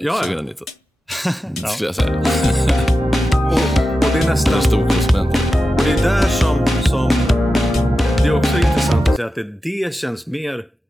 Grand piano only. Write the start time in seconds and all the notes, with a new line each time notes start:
1.99 D#3 C4 G4 A#4 D#5
2.24 C4 G4 A#4 F5
2.69 C4 G4 A#4 F5
3.32 G5 D#6
3.57 D5 A#5
3.76 C3 C4 G4 A#4 E5
4.02 C4 G4 A#4 E5
4.46 C4 G4 A#4 C5
5.52 C4 F4 G#4 D#5
5.77 C4 F4 G#4 A#4
6.22 C4 F4 G#4 D#5
7.28 A#2 A#3 F4 G#4 D5
7.54 A#3 F4 G#4 D5
7.98 A#3 F4 G#4 B4
8.05 C5
8.43 A#4 G5
8.64 C5 G#5
8.88 D5 A#5
9.06 D#3 A#3 D#4 G4 C5